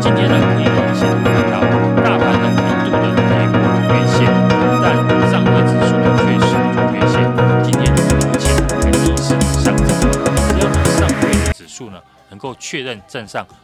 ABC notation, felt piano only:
X:1
M:4/4
L:1/16
Q:1/4=125
K:C#dor
V:1 name="Felt piano"
[A,,F,CDA]2 [A,,F,CDA] [A,,F,CDA] z [A,,F,CDA] [A,,F,CDc] z [A,,F,CDA] z [A,,F,CDA] [A,,F,CDA] z [A,,F,CDA] [A,,F,CDA] z | [A,,F,CDA]2 [A,,F,CDA] [A,,F,CDA] z [A,,F,CDA] [A,,F,CDc] z [A,,F,CDA] z [A,,F,CDA] [A,,F,CDA] z [A,,F,CDA] [A,,F,CDA] z | [B,,F,B,DA]2 [B,,F,B,DA] [B,,F,B,DA] z [B,,F,B,DA] [B,,F,B,DB] z [B,,F,B,DA] z [B,,F,B,DA] [B,,F,B,DA] z [B,,F,B,DA] [B,,F,B,DA] z | [B,,F,B,DA]2 [B,,F,B,DA] [B,,F,B,DA] z [B,,F,B,DA] [B,,F,B,DB] z [B,,F,B,DA] z [B,,F,B,DA] [B,,F,B,DA] z [B,,F,B,DA] [F,B,DA] z |
[C,G,CEB]2 [C,G,CEB] [C,G,CEB] z [C,G,CEB] [C,G,CEc] z [C,G,CEB] z [C,G,CEB] [C,G,CEB] z [C,G,CEB] [C,G,CEB] z | [C,G,CEB]2 [C,G,CEB] [C,G,CEB] z [C,G,CEB] [C,G,CEc] z [C,G,CEB] z [C,G,CEB] [C,G,CEB] z [C,G,CEB] [B,,G,CEB] z |]